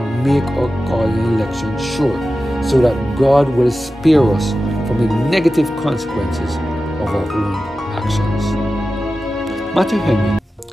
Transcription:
Already playing: G#2 G#3 C#4 E4 G#4 C#5 G#5 A#5
0.03 G#4
0.09 F#2
0.14 A#3
0.18 F#4
0.22 G#4
0.27 F#1 F#2 A#3 C#4 A#4 G#5
0.52 C#4
0.76 A#3 F#4
1.01 G#4
1.24 F#4 G#4
1.49 C#4
1.74 C#3 A#3
1.99 C#4
2.21 C#2 A#3 F#4 F#5
2.47 G#4
2.69 C#3 F#4
2.94 C#4
3.17 A#3 F#4 G#4
3.43 C#4
3.66 A#3 F#4
3.92 G#4
3.97 G#2
4.02 A#3
4.06 D#4
4.10 G#4 G#5
4.14 G#1 G#2 B2 A#3 B3 D#4 A#4
4.41 B3
4.63 A#3 D#4
4.92 G#4
5.10 D#4 G#4 A#5
5.15 D#4
5.41 B3
5.62 D#3 A#3
5.87 B3
6.09 D#2 A#3 D#4 B5
6.36 G#4
6.59 D#3 D#4
6.84 B3
7.07 A#3 D#4 G#4 C#6
7.30 B3 D#6
7.54 A#3 D#4 B5
7.78 G#4 C#6
7.86 G#2
7.90 C#4
7.95 E4
8.00 G#1 B3 G#4 C#5 B5
8.04 G#2 C#4 E4 C#5
8.28 C#4
8.52 C#4 E4
8.76 G#4
9.00 E4 G#4
9.24 C#4
9.49 G#3 B3
9.74 C#4
9.96 G#1 G#2 E4 G#5
10.21 G#4

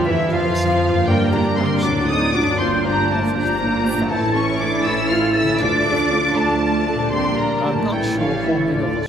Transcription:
Already playing: D3 A3 A4 D5
0.05 E2 E3 E4 E5
0.30 F2 F3 F4 F5
0.89 G2
0.93 A#3
0.98 G4
1.02 D5
1.06 G2 G3 A#3 D4 A#4 D5 G5 A#5
1.32 G3 A#3 D4 G4 D5 A#5
1.57 G3 A#3 C4 D4 A#4 D5 A#5 C6
1.65 D3
1.69 C4
1.73 F#4
1.78 D5 D6
1.83 D2 F#3 D4 F#4 D5 D6 A6
2.08 F#3 C4 D4 D#4 A4 D5 D#6 A6
2.34 F#3 D4 F#4 D5 D6 A6
2.41 G2
2.46 D4
2.50 F4
2.55 D4 D5 C6
2.59 G1 F3 A#3 C4 F4 D5 C6 G6
2.85 F3 A#3 D4 G4 D5 A#5 G6
3.10 F3 A3 A#3 D4 F4 D5 A5 G6
3.34 G1 F3 A#3 D4 G4 D5 A#5 G6
3.59 F3 A#3 D4 F4 D5 G6
3.84 F3 D4 G4 D5 G6
3.92 A2
3.97 A3
4.01 E4
4.06 E4 C#5
4.10 A1 E3 A3 C#4 E4 C#5 A5 A6
4.35 C#4 A4 C#6
4.59 A3 D4 E4 D6
4.84 A1 C#4 E4 A4 E6
5.09 A3 E4 F4 F6
5.35 C#4 E4 A4 E6
5.43 D3
5.47 A3
5.52 F4
5.56 D4 D5 D6
5.60 D2 D3 F3 A3 D4 F4 D5 D6
5.86 D4 A4
6.11 A3 F4
6.36 D2 A3 D4 A4 A5
6.61 A3 F4
6.86 D4 A4
6.94 A#2
6.99 G3
7.03 G4
7.08 D5
7.12 A#1 G3 A#3 C4 D4 G4 D5 A#5 C6
7.38 A#3 D4 A#4 A#5
7.65 A3 A#3 G4 A5
7.74 A2
7.78 A3
7.83 E4
7.87 A1 G3 A3 C#5 G5 A6
7.92 E3 C#4 E4 C#5 G5
8.18 F3 C#4 G4 F5
8.45 E3 A3 E4 E5
8.56 D3
8.60 A3
8.65 F4
8.69 D3 A3 D5
8.73 D2 F3 D4 F4 D5 A6
9.01 D4 A4

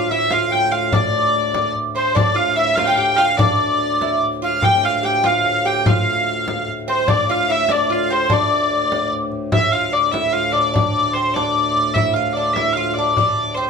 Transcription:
Already playing: D2 A2 F4 F5
0.09 E4 E5
0.30 F4 F5, frame drum
0.50 G5, frame drum
0.72 F4 F5
0.92 D4 D5, frame drum
1.54 D4, frame drum
1.76 frame drum
1.96 C4 C5
2.15 D4 D5, frame drum
2.35 F4 F5
2.56 E4 E5
2.75 F4 F5, frame drum
2.84 F4 F5 G5
2.88 F5
2.96 G4 G5, frame drum
3.16 F4 F5
3.37 D4 D5, frame drum
4.01 E4, frame drum
4.22 frame drum
4.42 F4 F5
4.62 D2 A2 G4 G5, frame drum
4.83 F4 F5
5.03 G4 G5
5.24 F4 F5, frame drum
5.45 F5, frame drum
5.65 G4 G5
5.86 F4 F5, frame drum
6.48 frame drum
6.68 frame drum
6.88 C4 C5
7.08 D4 D5, frame drum
7.28 F4 F5
7.49 E4 E5
7.69 D4 D5, frame drum
7.89 F4 F5, frame drum
8.10 C4 C5
8.30 D4 D5, frame drum
8.71 frame drum
8.92 frame drum
9.12 frame drum
9.32 frame drum
9.52 D2 A2 E4 E5, frame drum
9.72 F4 F5
9.93 D4 D5
10.11 E4 E5, frame drum
10.33 F4 F5
10.52 D4 D5, frame drum
10.74 D4 D5, frame drum
11.14 C4 C5
11.34 D4 D5, frame drum
11.77 frame drum
11.94 E4 E5, frame drum
12.13 F4 F5
12.33 D4 D5
12.53 E4 E5, frame drum
12.73 F5
12.77 F4
12.94 D5, frame drum
12.99 D4
13.13 D5, frame drum
13.18 D4
13.55 C4 C5, frame drum

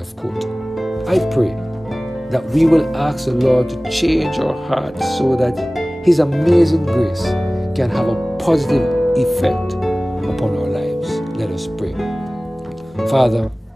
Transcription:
Already playing: A2 A3 C#4
0.29 A2 A3
0.35 C4 A4
0.77 E4 C5
1.10 A2 A3
1.15 C4 A4 E5
1.85 C3 A3
1.90 C4 F4 D5
2.60 C3 A3
2.65 C4 E4 C5
3.39 D3 A3
3.44 C4 F4 D5
3.85 A4 F5
4.17 D3 A3
4.23 C4 C5 A5
4.94 F2 A3
5.00 D4 B4 G5
5.57 G4 E5
5.76 A4 F5
6.32 E4 C5
6.45 F#2 A3
6.51 D4 A4
6.87 E4 C#5
7.18 F#2 A3
7.24 F#4 D5
7.89 E2 G#3
7.93 B3 E4 C#5
8.50 C#4 A4
8.63 E2 G#3
8.67 B3 E4 B4
9.36 F#2 F#3
9.43 A3 F#4
9.82 C#4 A4
10.17 D3 F#3
10.22 A3 D4 B4
11.03 E3 A3
11.09 C#4 A4
11.93 E3 G#3
11.98 B3 G#4
12.94 A2 E3 A3
12.99 E4 C#5

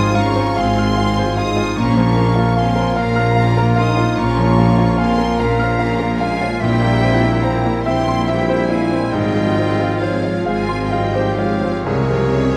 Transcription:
Already playing: G#1 G#2 F3 G#3 C4 D#4 F4 C5 F5 G#5 C6 D#6 F6
0.15 G#3 C4 C#4 G#4 F5 A#5 C#6
0.35 F3 G#3 F4 C5 G#5
0.56 G#1 G#2 G#3 C4 G#4 F5 G#5 C6
0.78 F3 G#3 F4 G#5 F6
0.97 G#3 C4 G#4 F5
1.18 F3 G#3 F4 C5 G#5
1.37 G#3 C4 D#4 G#4 F5 C6 D#6
1.57 F3 G#3 F4 G#5
1.77 A#1 A#2 F3 A#3 C#4 F4 A#4 F5 A#5 C#6
1.97 F3 A#3 F4 C#5
2.15 A#3 C#4 A#4 F5
2.35 F3 A#3 F4 C#5
2.57 A#3 C4 C#4 A#4 F5 G#5 C6
2.75 F3 A#3 F4 A#4 C#5
2.96 A#1 A#2 A#3 C#4 A#4 F5 A#5
3.16 F3 A#3 F4 C#5 F6
3.36 A#3 C#4 A#4 F5
3.57 F3 A#3 F4 A#4 C#5
3.76 D#4 A#4 F5 C6
3.80 A#3 C#4 D#6
3.97 F4 C#5
4.02 F3 A#3
4.17 A#1 A#2 C#4 A#4 F5 A#5 C#6
4.21 A#3 C#4
4.38 F3 A#3 F4 C#5
4.58 A#3 C#4 A#4 F5
4.78 F3 A#3 F4 C#5
4.98 A#3 C4 C#4 A#4 F5 G#5 C6
5.18 F3 A#3 F4 A#4 C#5
5.39 A#1 A#2 A#3 C#4 A#4 F5 A#5
5.59 F3 A#3 F4 C#5 F6
5.79 A#3 C#4 A#4 F5
6.00 F3 A#3 F4 A#4 C#5
6.19 G#3 A#3 C#4 A#4 F5 G#5
6.40 F3 A#3 F4 C#5
6.58 A#1 A#2 E3 G3 C4 E4 G4 C5 E5 G5
6.82 G3 A#3 E4 A#4
7.02 E3 C4 G4 C5
7.23 G3 A#3 E4 A#4
7.43 E3 A#3 C4 G4 C5 G5 A#5
7.66 G3 A#3 E4 A#4
7.84 A#1 A#2 E3 G3 C4 E4 G4 C5 E5 G5 C6
8.08 G3 A#3 E4 A#4 C6
8.27 E3 G3 C4 G4 C5 E5 G5
8.49 G3 A#3 E4 A#4 C5
8.69 E3 G#3 C4 E4 G4 C5 F5 G#5
8.92 G3 A#3 C4 E4 A#4
9.12 G#1 G#2 F3 G3 G#3 C4 F4 G#4 C5 D#5 G5
9.35 F3 G#3 F4 G#4
9.57 G#3 C4 G#4 C5
9.78 F3 G#3 F4 G#4
9.99 F3 G#3 C4 G#4 C5 C#5 F5
10.23 F3 G#3 F4 G#4
10.44 G#1 G#2 F3 G#3 C4 F4 G#4 C5 F5 G#5
10.68 F3 G#3 F4 G#4 C6
10.90 G3 G#3 C4 G#4 C5 D#5 F5 G5
11.13 F3 G#3 F4 G4 G#4 C5
11.36 F3 G#3 C4 F4 G#4 C5 C#5 F5
11.60 F3 G#3 C4 F4 G#4
11.84 C2 C3 C#3 F3 G#3 C4 G#4 A#4 C#5
12.09 C3 F3 G#3 F4 C5
12.33 G#3 C4 G#4

